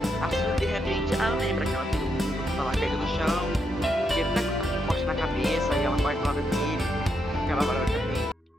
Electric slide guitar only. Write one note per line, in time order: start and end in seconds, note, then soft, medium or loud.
0.00 0.32 B4 loud
0.33 0.60 C5 loud
0.60 0.87 B4 loud
0.87 2.44 G4 medium
2.77 3.87 B4 loud
3.84 4.11 E5 loud
4.11 4.91 D5 loud
4.91 5.18 C5 loud
5.18 5.43 B4 loud
5.45 5.73 C5 medium
5.72 5.99 D5 medium
5.99 6.76 A4 medium
7.62 7.89 A4 medium
7.90 8.32 B4 medium